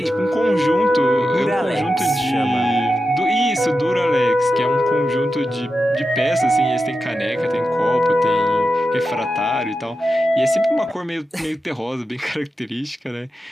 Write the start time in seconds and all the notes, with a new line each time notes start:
0.01 G#2 B4
0.88 B3 E4 G#4
1.74 A2 F#5
1.81 G#5
1.88 F#5
1.97 G#5
2.04 F#5
2.13 G#5
2.21 F#5
2.28 G#5
2.36 F#5
2.43 G#5
2.52 F#5
2.62 C#4 F#4 C#5 G#5
2.71 F#5
2.79 G#5
2.89 F#5
2.96 G#5
3.06 F#5
3.56 B2 B4
4.52 E4 G#4 B4
5.47 B2
5.70 C#5
5.95 D#5
6.17 E5
6.39 D#4 F#4 B4 F#5
6.64 E5
6.87 D#5
7.12 C#5
7.33 E2 B4
8.24 E4 G#4 B4
9.05 A5
9.11 G#5
10.00 E5
10.88 F#2 D#5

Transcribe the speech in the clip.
É tipo um conjunto. Duralex, é um conjunto de. Chama. Do... Isso, Duralex, que é um conjunto de, de peças, assim. Eles têm caneca, tem copo, tem refratário e tal. E é sempre uma cor meio, meio terrosa, bem característica, né?